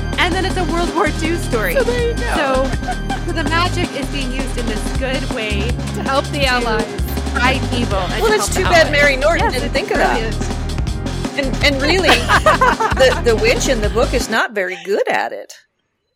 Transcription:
Already playing: D#1 G#3 D#4 F4 G4 G6
0.13 snare, closed hi-hat, shaker
0.31 snare, closed hi-hat, shaker
0.40 closed hi-hat
0.50 F1, snare, closed hi-hat, shaker
0.59 snare
0.69 snare, closed hi-hat, open hi-hat
0.77 snare, closed hi-hat
0.83 snare, closed hi-hat
0.86 snare, closed hi-hat, shaker
0.96 closed hi-hat
1.06 D#1, snare, open hi-hat, shaker
1.15 closed hi-hat
1.24 snare, closed hi-hat, shaker
1.34 closed hi-hat
1.43 closed hi-hat, shaker
1.52 snare, shaker
1.71 shaker
1.80 snare, closed hi-hat, shaker
1.85 snare, closed hi-hat
1.89 snare, closed hi-hat
1.99 G#1 C4 G4, kick, closed hi-hat, shaker
2.17 snare, open hi-hat, shaker
2.35 snare, closed hi-hat, shaker
2.45 closed hi-hat
2.54 D#1, closed hi-hat, shaker
2.64 snare
2.73 kick, closed hi-hat, shaker
2.82 snare
2.91 closed hi-hat, shaker
3.10 snare, closed hi-hat, shaker
3.28 shaker
3.38 closed hi-hat
3.46 G#1, snare, closed hi-hat, shaker
3.56 snare
3.66 snare, closed hi-hat, open hi-hat
3.83 snare, closed hi-hat, shaker
3.93 closed hi-hat
4.02 D#1, snare, closed hi-hat, shaker
4.12 snare, closed hi-hat
4.21 closed hi-hat, shaker
4.31 closed hi-hat
4.39 snare, closed hi-hat, shaker
4.49 closed hi-hat
4.58 snare, closed hi-hat, shaker
4.67 snare, closed hi-hat
4.76 snare, closed hi-hat, shaker
4.86 snare, closed hi-hat
4.95 D#1 G3 C#4 F4, kick, closed hi-hat, shaker
5.13 snare, open hi-hat, shaker
5.30 snare, closed hi-hat
5.32 snare, shaker
5.41 closed hi-hat
5.50 C#2, closed hi-hat, shaker
5.59 snare
5.69 kick, closed hi-hat, shaker
5.78 snare
5.87 snare, closed hi-hat, shaker
6.06 snare, closed hi-hat, shaker
6.15 snare, shaker
6.24 closed hi-hat
6.33 closed hi-hat, shaker
6.42 D#1, kick, snare, closed hi-hat, shaker
6.51 snare
6.61 snare, closed hi-hat, shaker
6.79 snare, closed hi-hat, shaker
6.89 closed hi-hat
6.98 C#2, kick, closed hi-hat, shaker
7.07 snare, closed hi-hat
7.17 snare, closed hi-hat, shaker
7.26 snare, closed hi-hat, shaker
7.35 snare, closed hi-hat, shaker
7.44 snare, closed hi-hat, shaker
7.54 G1, snare, closed hi-hat, shaker
7.63 snare, closed hi-hat
7.72 snare, closed hi-hat, shaker
7.82 snare, closed hi-hat
7.91 F1 G#3 D#4 F4 G4, kick, closed hi-hat, crash
8.09 snare, open hi-hat
8.28 snare, closed hi-hat
8.38 closed hi-hat
8.47 D#1, closed hi-hat
8.56 snare
8.65 kick, closed hi-hat
8.75 snare
8.85 closed hi-hat
9.03 snare, closed hi-hat
9.21 closed hi-hat
9.31 closed hi-hat
9.39 F1, kick, closed hi-hat
9.48 snare
9.58 snare, closed hi-hat
9.76 snare, closed hi-hat
9.85 closed hi-hat
9.95 D#1, snare, closed hi-hat
10.04 snare, closed hi-hat
10.13 snare, closed hi-hat
10.32 closed hi-hat
10.41 snare
10.50 snare, closed hi-hat
10.69 closed hi-hat
10.78 kick
10.87 F1, kick, closed hi-hat
11.06 snare, open hi-hat
11.24 snare, closed hi-hat
11.34 closed hi-hat
11.43 D#1, closed hi-hat
11.53 snare
11.61 kick, closed hi-hat
11.71 snare
11.80 closed hi-hat
11.98 snare, closed hi-hat
12.35 F1, kick, closed hi-hat
12.45 snare
12.54 snare, closed hi-hat
12.72 snare, closed hi-hat
12.82 closed hi-hat
12.91 D#1, kick, closed hi-hat
13.00 snare
13.10 closed hi-hat
13.28 closed hi-hat
13.37 snare
13.47 snare, closed hi-hat
13.56 snare, closed hi-hat
13.65 snare, closed hi-hat
13.75 closed hi-hat
13.83 G#1 C4, kick, closed hi-hat
14.02 snare, open hi-hat
14.21 snare, closed hi-hat
14.30 closed hi-hat

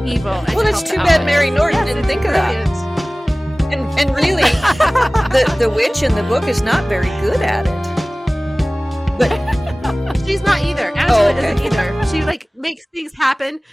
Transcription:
Already playing: C2 C3 C4 E4 A#4 C5 G5
0.16 A#1, kick, closed hi-hat, high conga
0.41 D#4
0.46 C2 E4, snare, closed hi-hat, high conga
0.64 kick
0.79 closed hi-hat, muted conga
0.96 E1, high conga
1.08 F2 D#3 F3 C4 D#4 F4 G4 A#4 C5 G5, kick, closed hi-hat
1.41 G#4, closed hi-hat
1.58 C3 A#3 F4, kick
1.71 A#1 D3 G#3 A#3 D4 F4 A#4 D5 F5, snare, closed hi-hat, muted conga, high conga
2.03 D2 G4, kick, closed hi-hat, high conga, low conga
2.20 low conga
2.32 G3 G4 D#5 A#5, closed hi-hat, muted conga
2.36 D#2 G4 C#5
2.45 D5
2.65 F2 F4, kick, closed hi-hat, muted conga, high conga
2.97 snare, closed hi-hat, high conga
3.27 D2 D#4, kick, snare, closed hi-hat, muted conga
3.47 high conga
3.58 D#2 D#3 C#4 D#4 G4 C#5 D#5 A5, kick, closed hi-hat, muted conga
3.92 closed hi-hat, muted conga
4.08 kick
4.20 C#2 C#3 B3 F4 D#5 G#5, snare, closed hi-hat, high conga
4.53 D#2, kick, open hi-hat, high conga, low conga
4.70 snare, low conga
4.82 C2 C3 C4 G4 E5 A#5, closed hi-hat
4.87 E4 A#4
5.15 A#1, kick, closed hi-hat, muted conga, high conga
5.46 C2 D4, snare, closed hi-hat, muted conga, high conga
5.78 closed hi-hat
5.95 E1, high conga
6.08 F2 D#3 F3 C4 D#4 F4 G4 A4 D#5 A5, kick, closed hi-hat
6.18 A#4
6.41 G#4, closed hi-hat, muted conga
6.57 C3 A#3 F4, kick
6.70 A#1 A#3 D4 F4 G#4 D5 G#5, snare, closed hi-hat, muted conga, high conga
7.03 D2 G4, kick, closed hi-hat, muted conga, high conga, low conga
7.21 low conga
7.28 G3 F#4
7.34 D#2 D#4 F4 G4 D5 G5, closed hi-hat, muted conga
7.38 D5
7.42 G4
7.65 F2 F4, kick, closed hi-hat, high conga
7.96 snare, closed hi-hat, high conga
8.27 D2 D#4, kick, closed hi-hat
8.46 high conga
8.58 D#2 D#3 C#4 D#4 G4 C#5 D#5 A5, kick, closed hi-hat, muted conga
8.91 closed hi-hat, muted conga
9.07 kick
9.20 C#2 C#3 B3 F4 D5 D#5 G#5, snare, closed hi-hat, muted conga, high conga
9.30 D#5
9.53 D#2, kick, closed hi-hat, muted conga, high conga, low conga
9.71 low conga
9.82 C2 C3 C4 E4 C5 G5, closed hi-hat, muted conga
9.88 A#4
10.15 A#1, kick, closed hi-hat, high conga
10.46 C2 D4, snare, closed hi-hat, muted conga, high conga
10.63 kick
10.77 snare, closed hi-hat
10.95 E1, high conga
11.08 F1 D#3 F3 C4 D#4 F4 G4 A4 A#4 F5, kick, closed hi-hat
11.17 A#4
11.40 G#4, closed hi-hat, muted conga
11.57 C3 A#3 F4, kick
11.70 A#1 G#3 A#3 D4 F4 D5 G#5, snare, closed hi-hat, high conga
12.02 D2 G4, kick, closed hi-hat, muted conga, high conga, low conga
12.20 snare, low conga
12.31 G3

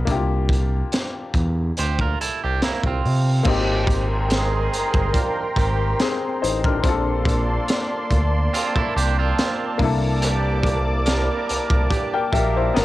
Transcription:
0.05 C2 A#3 D4 E4, kick, closed hi-hat
0.11 G4
0.15 F4
0.49 kick, closed hi-hat
0.92 snare, closed hi-hat
1.34 E2, kick, closed hi-hat
1.77 D2 G4 C5, closed hi-hat
1.99 F4 A#4, kick
2.21 C2 E4 A4, closed hi-hat
2.44 C2 D4 G4
2.62 C2 A#3 E4, snare, closed hi-hat
2.83 C2 C4 F4, kick
3.05 C3, open hi-hat
3.43 G#1 D#3 G3 A#3 C4 G4 A#4 G5 A#5 C6, kick, crash
3.47 D#4 G4
3.87 kick, closed hi-hat
4.29 D#3 G#3 C4 G#4, snare, closed hi-hat
4.73 G1, closed hi-hat
4.94 G1, kick
5.13 F3 D4 F4, kick, closed hi-hat
5.56 G#1 D#3 G3 C4 G4, kick, closed hi-hat
6.00 C4 G#4, snare, closed hi-hat
6.42 A1 D#4 C5, closed hi-hat
6.64 D4 A#4, kick
6.83 A#1 A#3 C4 D4 D5 A5 C6, kick, closed hi-hat
6.87 F4 A4
7.26 kick, closed hi-hat
7.68 snare, closed hi-hat
8.11 D2, kick, closed hi-hat
8.53 C4 F4, closed hi-hat
8.75 C2 E4 A4, kick
8.96 C2 D4 G4, closed hi-hat
9.19 C4 F4
9.38 snare, closed hi-hat
9.78 C2 A#3 D4 E4 D5 D6, kick
9.82 A4, open hi-hat
10.21 E3 G3 D4 G4, closed hi-hat
10.63 kick, closed hi-hat
11.05 G3 A#3 E4 A#4, snare, closed hi-hat
11.49 C2, closed hi-hat
11.70 C2, kick
11.89 E3 G3 D4 G4, kick, closed hi-hat
12.14 A#4 G5
12.32 A#1 F#3 A#3 D#4 G4 A#4 E5, kick, closed hi-hat
12.56 E4 C5
12.74 G#1 B3 C#4 F#4 A#4 F#5 A#5 C#6, snare, closed hi-hat

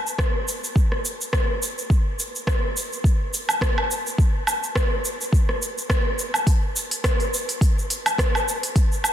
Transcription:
0.07 shaker
0.18 kick, cross-stick, shaker
0.48 shaker
0.64 shaker
0.76 kick, shaker
0.92 cross-stick
1.05 shaker
1.21 shaker
1.33 kick, cross-stick, shaker
1.63 shaker
1.78 shaker
1.90 kick, shaker
2.19 shaker
2.35 shaker
2.47 kick, cross-stick, shaker
2.77 shaker
2.93 shaker
3.04 kick, shaker
3.34 shaker
3.49 low woodblock, shaker
3.61 kick, cross-stick, shaker
3.78 low woodblock
3.91 shaker
4.07 shaker
4.18 kick, shaker
4.47 low woodblock, shaker
4.63 shaker
4.75 kick, cross-stick, shaker
5.05 shaker
5.21 shaker
5.33 kick, shaker
5.49 cross-stick
5.62 shaker
5.78 shaker
5.90 kick, cross-stick, shaker
6.19 shaker
6.34 low woodblock, shaker
6.47 kick, open hi-hat, shaker
6.76 shaker
6.91 open hi-hat, shaker
7.04 kick, cross-stick, open hi-hat, shaker
7.20 open hi-hat, shaker
7.34 shaker
7.49 open hi-hat, shaker
7.61 kick, open hi-hat, shaker
7.79 shaker
7.90 open hi-hat, shaker
8.06 open hi-hat, low woodblock, shaker
8.18 kick, cross-stick, open hi-hat, shaker
8.35 low woodblock, shaker
8.48 shaker
8.63 open hi-hat, shaker
8.76 kick, open hi-hat, shaker
8.92 shaker
9.04 low woodblock, shaker

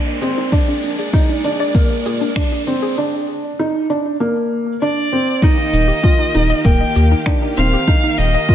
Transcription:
Already playing: G#3 A#3 C4 D4, riser
0.07 D#5, shaker
0.21 G#1 C4 G#4, shaker
0.37 D#4, shaker
0.52 G#3 D4 D5, kick, shaker
0.68 D4, shaker
0.83 A#1 D4, shaker
0.98 G#4, shaker
1.13 D4 D#4, kick, shaker
1.29 D4, shaker
1.44 A#1 D4, shaker
1.59 D5, shaker
1.75 A#1 A#3 A#4, kick, shaker
1.90 D5, shaker
2.05 A#2 G#4, shaker
2.21 D4, shaker
2.36 D4, finger snap, kick, shaker
2.52 D4, shaker
2.67 A#1 C4 D4, shaker
2.82 G#4, shaker
2.98 D4
3.59 D#4
3.90 D4
4.20 A#3
4.81 D4 D5
5.13 C4
5.41 D#3 A#3 D#4 F4 G4 A#4 D#5, kick
5.58 D#4
5.73 D#1 D#4, shaker
5.88 G4
6.03 D4 F4, kick
6.19 D#4
6.34 D#1 D#4, shaker
6.50 D#5
6.65 D#1 A#3 A#4 G5, kick
6.80 D#5
6.95 D#2 G4, shaker
7.11 D#4
7.26 D4 D#4, finger snap, kick
7.42 D#4
7.57 D#1 C4 D#4 F5, shaker
7.73 G4
7.88 D4 D#4, kick
8.04 D#4
8.18 D#1 D#4 D#5, shaker
8.35 D#5
8.49 F4 A#4, kick

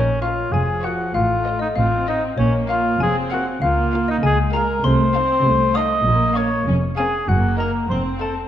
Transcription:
Already playing: A#1 A#2 C#4 C#5
0.21 F4 A#4 C#5 F5
0.52 F1 F2 F3 G#4 G#5
0.83 F4 F#4 A#4 C#5 F#5
1.14 A1 A2 A3 F4 F5
1.46 F4 C5 D#5
1.59 D#4 D#5
1.76 A1 A2 C4 F4 F5
2.08 D#4 F4 C5 D#5
2.38 A#1 A#2 A#3 C#4 C#5
2.69 F4 A#4 F5
3.00 F1 F2 C4 G#4 G#5
3.31 F4 F#4 A#4 F5 F#5
3.62 C#2 C#3 A#3 F4 F5
3.93 F4 A#4 F5
4.08 D#4 D#5
4.23 C#2 C#3 G#3 G#4 G#5
4.53 F4 A#4 F5 A#5
4.84 C2 C3 A3 C5 C6
5.14 C4 D#4 A4 F5
5.44 C2 C3 A3
5.75 D#4 A4 D#5 F5 D#6
6.05 A#1 A#2 A#3
6.35 C#4 A#4 C#5 F5 C#6
6.67 F1 F2 C#4
6.97 C4 C#4 G#4 A#4 F5 G#5
7.27 F#1 F#2 A#3 F#4 F#5
7.57 D#4 A#4 D#5 A#5
7.89 F1 F2 C4 C5 C6
8.20 D#4 A4 F5 A5

